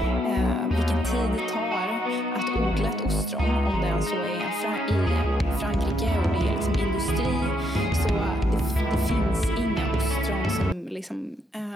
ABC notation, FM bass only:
X:1
M:4/4
L:1/16
Q:1/4=89
K:C#m
V:1 name="FM bass" clef=bass
B,,, z B,,, z D,,2 B,,,2 z6 z A,,, | G,,, z G,,, z C,,2 G,,,2 z4 z F,, D,, C,, | C,, z C,, z E,,2 C,,2 z6 z E,, | A,,, z A,,, z C,,2 A,,,2 z6 z F,, |]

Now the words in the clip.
eh, vilken tid det tar att odla ett ostron, om det än så är Fran i Frankrike och det är liksom industri, så det, det finns inga ostron som liksom,